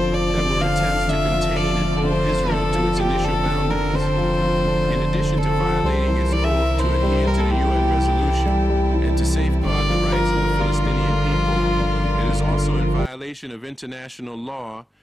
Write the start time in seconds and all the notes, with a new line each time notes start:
Already playing: F1 D3 F3 C4 D4 A4 C5
0.12 F3 D5
0.36 D3
0.60 D3 F5
0.84 D3
1.08 D3 E5
1.32 F3
1.56 F3 D5
1.79 D3
2.03 D3 C5
2.27 D3
2.51 D3 A4
2.74 F3
2.98 F3 G4
3.22 D3 A4
3.46 D3
3.69 D3 A#4
3.93 D3 C5
4.17 F3
4.41 F3
4.65 D3
4.89 D3
5.13 D3
5.36 D3 A4
5.60 F3
5.83 C2 C3 G3 E4 A#4 C5
6.07 E3
6.31 E3 D5
6.44 E5
6.55 E3
6.79 E3 C5
7.02 G3
7.26 G3 A#4
7.39 A4
7.50 E3 G4
7.74 E3 A4
7.98 E3
8.22 E3
8.46 G3
8.69 G3
8.93 E3
9.17 E3
9.41 E3
9.64 G1 D3 G3 D4 F4 A#4 D5
9.89 F3
10.12 F3 A#4
10.36 D3
10.60 D3 F4
10.84 D3
11.08 D3
11.32 F3
11.56 F3
11.80 D3
12.03 D3
12.27 D3
12.51 D3
12.75 F3
12.98 G3